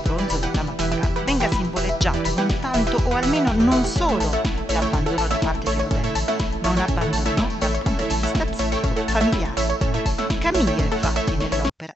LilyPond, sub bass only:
\new Staff \with { instrumentName = "Sub bass" } { \clef bass \time 4/4 \key a \mixolydian \tempo 4 = 123 e,,8 e,,8 e,,8 e,,8 e,8 e,,8 e,,8 e,,8 | e,8 e,,8 e,,8 e,,8 e,8 e,,8 e,8 e,,8 | a,,8 a,,8 a,,8 a,,8 a,8 a,,8 a,,8 a,,8 | a,8 a,,8 a,,8 a,,8 a,8 a,,8 a,,8 a,,8 |
a,,8 a,,8 a,,8 a,,8 a,8 a,,8 a,,8 a,,8 | a,8 a,,8 a,,8 a,,8 a,8 a,,8 a,,8 a,,8 | }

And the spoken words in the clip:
bronzo l'età matura venga simboleggiato non tanto o almeno non solo l'abbandono da parte di Rodin, ma un abbandono dal punto di vista psichico familiare. Camille, infatti, nell'opera